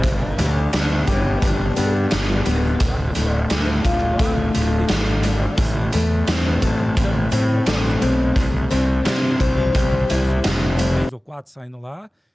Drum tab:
HH |xxxxxxxx|xxxxxxxx|xxxxxxxx|xxxxxxxx|
SD |--o---o-|--o---o-|--o---o-|--o---o-|
BD |o--oo---|o--oo---|o--oo---|o--oo---|